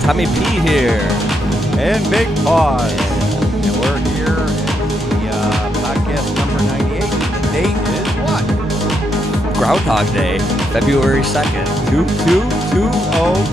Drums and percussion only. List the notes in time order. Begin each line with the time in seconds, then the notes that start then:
0.04 kick, closed hi-hat
0.25 closed hi-hat, mid tom, open hi-hat, ride
0.36 snare, closed hi-hat
0.46 kick, snare, clap, closed hi-hat
0.56 snare
0.67 kick, closed hi-hat, open hi-hat, ride
0.77 snare, closed hi-hat
0.88 kick, snare, closed hi-hat
0.99 snare, closed hi-hat
1.10 snare, closed hi-hat, mid tom, open hi-hat, ride
1.20 snare, closed hi-hat
1.30 kick, snare, clap, closed hi-hat
1.40 closed hi-hat, mid tom
1.51 closed hi-hat, mid tom, open hi-hat, ride
1.62 closed hi-hat, mid tom
1.73 kick, closed hi-hat
1.94 closed hi-hat, open hi-hat, ride
2.05 closed hi-hat
2.15 kick, snare, clap, closed hi-hat
2.36 closed hi-hat, open hi-hat, ride
2.47 snare, closed hi-hat
2.57 kick, closed hi-hat
2.79 closed hi-hat, open hi-hat, ride
2.89 closed hi-hat
3.00 kick, snare, clap, closed hi-hat
3.10 snare, mid tom
3.20 snare, closed hi-hat, open hi-hat, ride
3.31 closed hi-hat, mid tom
3.42 kick, closed hi-hat
3.63 closed hi-hat, open hi-hat, ride
3.73 snare, closed hi-hat
3.84 kick, snare, clap, closed hi-hat
3.95 snare
4.05 kick, closed hi-hat, open hi-hat, ride
4.16 snare, closed hi-hat
4.26 kick, closed hi-hat, open hi-hat
4.37 snare
4.47 closed hi-hat, open hi-hat, ride
4.58 closed hi-hat
4.69 kick, snare, clap, closed hi-hat
4.79 closed hi-hat, mid tom
4.89 closed hi-hat, open hi-hat, ride
5.00 closed hi-hat, mid tom
5.11 kick, closed hi-hat
5.32 closed hi-hat, open hi-hat, ride
5.43 closed hi-hat
5.53 kick, snare, clap, closed hi-hat
5.74 closed hi-hat, open hi-hat, ride
5.85 snare, closed hi-hat
5.95 kick, closed hi-hat
6.17 closed hi-hat, open hi-hat, ride
6.27 closed hi-hat
6.38 kick, snare, clap, closed hi-hat
6.48 snare, mid tom
6.58 snare, closed hi-hat, open hi-hat, ride
6.69 closed hi-hat, mid tom
6.79 kick, closed hi-hat
7.00 closed hi-hat, open hi-hat, ride
7.11 snare, closed hi-hat
7.22 kick, snare, clap, closed hi-hat
7.33 snare
7.43 kick, closed hi-hat, open hi-hat, ride
7.54 snare, closed hi-hat
7.64 kick, closed hi-hat, open hi-hat
7.75 snare
7.86 closed hi-hat, mid tom, open hi-hat, ride
7.96 closed hi-hat
8.06 kick, clap, closed hi-hat
8.17 mid tom
8.28 closed hi-hat, mid tom, open hi-hat, ride
8.38 closed hi-hat, mid tom
8.49 kick, closed hi-hat
8.70 closed hi-hat, open hi-hat, ride
8.81 closed hi-hat
8.90 kick, snare, clap, closed hi-hat
9.12 closed hi-hat, open hi-hat, ride
9.23 snare, closed hi-hat
9.33 kick, closed hi-hat
9.54 closed hi-hat, open hi-hat, ride
9.65 closed hi-hat
9.75 kick, snare, clap, closed hi-hat
9.86 snare, mid tom
9.97 snare, closed hi-hat, open hi-hat, ride
10.08 closed hi-hat, mid tom
10.18 kick, closed hi-hat
10.39 closed hi-hat, open hi-hat, ride
10.50 snare, closed hi-hat
10.60 kick, snare, clap, closed hi-hat
10.71 snare
10.81 kick, closed hi-hat, open hi-hat, ride
10.92 snare, closed hi-hat
11.02 kick, closed hi-hat, open hi-hat
11.13 snare
11.24 closed hi-hat, open hi-hat, ride
11.34 closed hi-hat
11.45 kick, snare, clap, closed hi-hat
11.55 closed hi-hat, mid tom
11.66 closed hi-hat, open hi-hat, ride
11.77 closed hi-hat, mid tom
11.86 kick, closed hi-hat
12.08 closed hi-hat, open hi-hat, ride
12.19 closed hi-hat
12.29 kick, snare, clap, closed hi-hat
12.50 closed hi-hat, open hi-hat, ride
12.61 snare, closed hi-hat
12.71 kick, closed hi-hat
12.93 open hi-hat, ride
13.03 closed hi-hat
13.13 kick, snare, clap, closed hi-hat
13.24 snare, mid tom
13.35 snare, closed hi-hat, open hi-hat, ride
13.46 closed hi-hat, mid tom